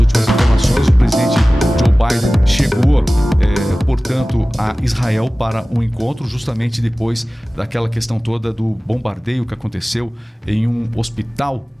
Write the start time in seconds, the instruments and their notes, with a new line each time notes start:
0.15 slap bass A2, cross-stick, open hi-hat
0.28 grand piano F3 G3 A3 C4 E4, muted slap bass stroke, clap
0.39 slap bass F2, grand piano F3 G3 A3 C4, kick, clap
0.63 slap bass F1, open hi-hat
0.77 slap bass D2, cross-stick
0.88 kick
1.01 slap bass A1
1.12 grand piano F3 A3 C4 D4 E4, open hi-hat
1.37 kick, clap
1.50 slap bass D2
1.61 slap bass A1, grand piano F3 A3 C4 D4 E4, cross-stick, open hi-hat
1.75 slap bass D2
1.85 slap bass G2, kick
2.10 slap bass A#2, cross-stick, open hi-hat
2.23 grand piano F3 G3 A#3 D4 F4, muted slap bass stroke
2.34 slap bass G2, grand piano F3 G3 A#3 D4 F4, kick
2.59 slap bass G1, open hi-hat
2.72 slap bass G2, cross-stick
2.83 kick
2.96 slap bass D2
3.07 grand piano F3 G3 A#3 D4 F4, kick, open hi-hat
3.21 muted slap bass stroke
3.32 slap bass G1, kick
3.56 grand piano F3 G3 A3 C4 E4, muted slap bass stroke, cross-stick, open hi-hat
3.69 slap bass F2
3.81 slap bass F2, kick
4.05 slap bass A2, cross-stick, open hi-hat
4.18 grand piano F3 G3 A3 C4 E4, muted slap bass stroke
4.29 slap bass F2, kick
4.54 slap bass F1, open hi-hat
4.67 slap bass D2, cross-stick
4.78 kick
4.91 slap bass A1
5.02 grand piano F3 A3 C4 D4 E4, open hi-hat
5.16 muted slap bass stroke
5.27 slap bass A1, kick
5.51 grand piano F3 A3 C4 D4 E4, muted slap bass stroke, cross-stick, open hi-hat
5.64 slap bass C2
5.76 slap bass G2, kick
6.00 slap bass A#2, cross-stick, open hi-hat
6.13 grand piano F3 G3 A#3 D4 F4, muted slap bass stroke
6.24 slap bass G2, grand piano F3 G3 A#3 D4 F4, kick
6.49 slap bass G1, open hi-hat
6.62 slap bass G2, cross-stick
6.73 kick
6.86 slap bass D2
6.97 grand piano F3 G3 A#3 D4 F4, kick, open hi-hat
7.11 muted slap bass stroke
7.22 slap bass G1, kick
7.46 grand piano F3 G3 A3 C4 E4, muted slap bass stroke, cross-stick, open hi-hat
7.60 slap bass F2
7.71 slap bass F2, kick
7.95 slap bass A2, cross-stick, open hi-hat
8.08 grand piano F3 G3 A3 C4 E4, muted slap bass stroke
8.19 slap bass F2, grand piano F3 G3 A3 E4, kick
8.44 slap bass F1, open hi-hat
8.57 slap bass D2, cross-stick
8.68 kick
8.93 open hi-hat
9.06 grand piano F3 A3 C4 D4 E4
9.17 grand piano A3, kick
9.41 slap bass C2, grand piano F3 A3 C4 D4 G4, cross-stick, open hi-hat
9.55 slap bass D2